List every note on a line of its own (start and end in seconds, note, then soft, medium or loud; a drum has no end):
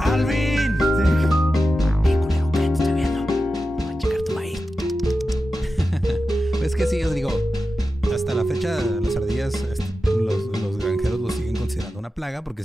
0.05 0.28 G#1 loud
0.05 1.02 G#3 medium
0.05 0.55 C4 medium
0.05 0.55 D#4 medium
0.05 0.55 G4 medium
0.05 kick medium
0.05 cross-stick medium
0.05 snare soft
0.29 1.04 G#1 medium
0.29 snare soft
0.55 0.80 G6 medium
0.55 snare soft
0.80 1.50 C4 medium
0.80 1.51 D#4 medium
0.80 1.51 G4 medium
0.80 1.27 F6 medium
0.80 kick soft
0.80 cross-stick medium
0.80 snare soft
1.04 1.75 D#2 medium
1.04 2.02 D#3 medium
1.04 kick medium
1.04 snare soft
1.30 1.46 D#6 medium
1.30 snare soft
1.54 1.88 C4 medium
1.54 1.88 D#4 medium
1.54 1.88 G4 medium
1.54 cross-stick medium
1.54 snare soft
1.79 2.02 G#1 loud
1.79 kick soft
1.79 snare soft
2.04 2.27 D#2 loud
2.04 3.02 D#3 medium
2.04 2.50 C#4 medium
2.04 2.50 F4 medium
2.04 2.51 G4 medium
2.04 kick medium
2.04 snare soft
2.29 3.03 D#2 medium
2.29 snare soft
2.54 2.75 C#4 medium
2.54 2.75 F4 medium
2.54 2.75 G4 medium
2.54 cross-stick medium
2.54 snare soft
2.79 3.25 C#4 medium
2.79 3.25 F4 medium
2.79 3.26 G4 medium
2.79 kick soft
2.79 snare soft
3.03 3.75 A#1 loud
3.03 4.01 A#3 medium
3.03 kick medium
3.03 snare soft
3.28 4.00 C#4 medium
3.28 4.00 F4 medium
3.28 4.00 G4 medium
3.28 cross-stick medium
3.28 snare soft
3.54 snare soft
3.78 4.02 D#2 medium
3.78 kick soft
3.78 snare soft
4.03 5.05 F2 medium
4.03 4.30 A4 medium
4.03 kick medium
4.03 cross-stick soft
4.03 snare soft
4.28 4.76 G4 medium
4.28 snare soft
4.53 snare soft
4.78 5.06 F4 medium
4.78 kick soft
4.78 cross-stick medium
4.78 snare soft
5.03 5.27 C2 medium
5.03 5.76 A4 medium
5.03 kick medium
5.03 snare soft
5.28 5.75 C2 medium
5.28 snare soft
5.53 cross-stick medium
5.53 snare soft
5.78 6.01 F2 medium
5.78 kick soft
5.78 snare soft
6.03 7.03 C#2 medium
6.03 6.27 A#4 medium
6.03 kick medium
6.03 snare soft
6.28 6.81 G#4 medium
6.28 snare soft
6.53 cross-stick medium
6.53 snare soft
6.78 7.31 B4 medium
6.78 kick soft
6.78 snare soft
7.03 7.27 G#1 medium
7.03 kick medium
7.03 snare soft
7.28 7.75 G#1 medium
7.28 7.77 A#4 medium
7.28 cross-stick medium
7.28 snare soft
7.53 snare soft
7.78 8.02 C#2 medium
7.78 kick soft
7.78 snare soft
8.03 9.05 F#2 medium
8.03 8.31 G#4 loud
8.03 kick medium
8.03 cross-stick medium
8.03 snare soft
8.29 snare soft
8.33 8.82 F#4 medium
8.54 snare soft
8.78 9.06 F4 medium
8.78 kick soft
8.78 cross-stick medium
8.78 snare soft
9.04 9.27 C#2 medium
9.04 kick medium
9.04 snare soft
9.08 9.77 G#4 medium
9.29 9.75 C#2 medium
9.29 snare soft
9.54 cross-stick medium
9.54 snare soft
9.78 10.02 F#2 medium
9.78 kick soft
9.78 snare soft
10.04 11.04 G2 medium
10.04 10.31 A4 loud
10.04 kick medium
10.04 snare soft
10.29 10.81 G4 medium
10.29 snare soft
10.54 cross-stick medium
10.54 snare soft
10.79 11.77 F#4 medium
10.79 kick soft
10.79 snare soft
11.04 11.27 F#2 medium
11.04 kick medium
11.04 snare soft
11.29 11.75 C#2 medium
11.29 cross-stick medium
11.29 snare soft
11.54 snare soft
11.79 11.99 F#2 medium
11.79 kick soft
11.79 snare soft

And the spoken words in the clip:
¡Alvin! ¿Qué culero qué? Te estoy viendo. Voy a chingar tu maíz. Es que sí, os digo, hasta la fecha las ardillas, este, los, los granjeros los siguen considerando una plaga porque